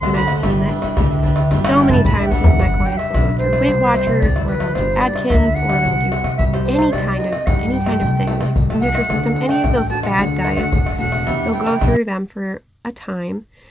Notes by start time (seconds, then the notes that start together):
Already playing: D2 A2 C6
0.03 A3 C4 F#4 A4 C5 F#5, pandeiro, tamborim, shaker
0.14 A3 C4 D4 F#4 A4 C5 F#5 B5, pandeiro, shaker
0.27 A4 C5 F#5, pandeiro, tamborim, shaker
0.42 G1 G3 D4 E4 G4 B4 E5, pandeiro, tamborim, shaker, surdo
0.57 pandeiro, shaker
0.68 D4 G4 B4 E5, pandeiro, shaker
0.82 D4 E4 B4, pandeiro, tamborim, shaker
0.96 D2 D3 D4 G4 B4 E5, pandeiro, tamborim, shaker, surdo
1.11 G4 B4 E5, pandeiro, shaker
1.23 D4 E4 G4 B4 E5, pandeiro, surdo
1.36 G4 B4 E5, pandeiro, tamborim, shaker
1.51 G1 G3 D4 G4 B4 E5, pandeiro, tamborim, shaker, surdo
1.65 D4 E4 B4 F#5, pandeiro, tamborim, shaker
1.76 D4 G4 B4 E5 G5, pandeiro, shaker
1.89 G2 D4 E4 G4 B4 E5 A5, surdo, pandeiro, shaker
2.05 A1 D3 B5, pandeiro, shaker, surdo
2.19 G4 B4 E5, pandeiro, shaker
2.25 G5
2.30 G1 D4 E4 G4 B4 E5 F#5, pandeiro, shaker, surdo
2.44 G4 B4 E5, pandeiro, shaker, surdo
2.59 G1 G3 D4 F#4 B4, pandeiro, tamborim, shaker, surdo
2.74 pandeiro, shaker
2.86 G5, pandeiro
2.97 E5, pandeiro, tamborim, shaker
3.14 B1 D3 D4 F#4 B4, pandeiro, tamborim, shaker, surdo
3.29 pandeiro, shaker
3.38 C5, pandeiro
3.53 G3 C4 E4, pandeiro, tamborim, shaker
3.68 C2 C3, pandeiro, shaker, surdo
3.82 pandeiro, shaker
3.94 G3 C4 E4, pandeiro, tamborim, shaker
4.07 C3, pandeiro, tamborim, shaker
4.20 D2 G3 D5, pandeiro, shaker, surdo
4.36 G3 C4 E4, pandeiro, tamborim, shaker
4.47 B4, pandeiro
4.60 pandeiro, tamborim, shaker
4.74 G1 G3 D4 F4 B4 C5, pandeiro, tamborim, shaker, surdo
4.90 pandeiro, shaker
5.00 D5, pandeiro
5.16 pandeiro, tamborim, shaker
5.29 D2 D3 D4 F4 B4 E5, pandeiro, tamborim, shaker, surdo
5.45 pandeiro, shaker
5.55 F#5, pandeiro
5.69 E4 G4 C5, pandeiro, tamborim, shaker
5.84 C2 C4, pandeiro, shaker, surdo
5.99 pandeiro, shaker
6.11 E4 G4 C5, pandeiro, tamborim
6.24 C3, pandeiro, tamborim, shaker
6.38 C2 G3 E5, pandeiro, shaker, surdo
6.52 E4 G4 C5, pandeiro, tamborim, shaker
6.65 C5, pandeiro
6.79 pandeiro, tamborim, shaker
6.92 C2 C4 D#4 G4 D5, pandeiro, tamborim, shaker, surdo
7.07 pandeiro, shaker
7.18 D#5, pandeiro
7.33 pandeiro, tamborim, shaker
7.46 G2 G3 D#4 G4 D5 F#5, pandeiro, tamborim, shaker, surdo
7.62 pandeiro, shaker
7.73 G5, pandeiro, shaker
7.86 A3 E4 G4, pandeiro, tamborim, shaker
8.01 C2 C3, pandeiro, shaker, surdo
8.15 pandeiro, shaker
8.27 A3 E4 G4, pandeiro, tamborim, shaker
8.40 C3, pandeiro, tamborim, shaker
8.55 C2 C3, pandeiro, shaker, surdo
8.70 A3 E4 G4, pandeiro, tamborim, shaker
8.81 F#5, pandeiro
8.95 pandeiro, tamborim, shaker
9.09 D2 D3 A3 D4 F#4, pandeiro, tamborim, shaker, surdo
9.24 pandeiro, shaker
9.36 pandeiro
9.48 A3 D4 G5, pandeiro, tamborim, shaker
9.64 A1 A3, pandeiro, tamborim, shaker, surdo
9.78 pandeiro, shaker
9.90 A3 D4 F#4 A5, pandeiro, shaker
10.03 F#5, pandeiro, tamborim, shaker
10.18 D2 D3 A3 D4 F#4, pandeiro, shaker, surdo
10.32 pandeiro, shaker
10.45 pandeiro, tamborim, shaker
10.57 D3 A3 D4 F#4, pandeiro, tamborim, shaker
10.72 F#1 A3, pandeiro, shaker, surdo
10.86 pandeiro, tamborim, shaker
10.98 E1 A3 D4 F#4 F#5, pandeiro
11.12 pandeiro, tamborim, shaker
11.26 E2 E3 B3 D4 G4 B4 E5, pandeiro, tamborim, shaker, surdo
11.42 pandeiro, shaker
11.53 D4 G4 B4 E5 G5, pandeiro
11.66 pandeiro, tamborim, shaker
11.80 B1 B2 B3 D4 G4 B4 E5, pandeiro, tamborim, shaker, surdo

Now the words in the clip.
And I've seen this so many times with my clients. They'll go through Weight Watchers or they'll do Atkins or they'll do any kind of any kind of thing like Nutrisystem, any of those fad diets. They'll go through them for a time